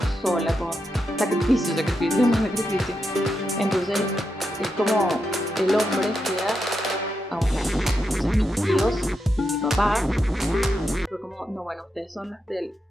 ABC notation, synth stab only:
X:1
M:4/4
L:1/16
Q:"Swing 16ths" 1/4=130
K:Cdor
V:1 name="Synth stab"
z2 [G,DGd] z6 [G,DGd] [G,DGd] z2 [G,DGg] z2 | z2 [G,DGd] z8 [G,DGd] z [G,DGd] z2 | z2 [G,DGd] z6 [G,DGd] [G,DGd] z2 [G,DGg] z2 | z2 [G,DGd] z8 [G,DGd] z4 |
z16 | z16 |]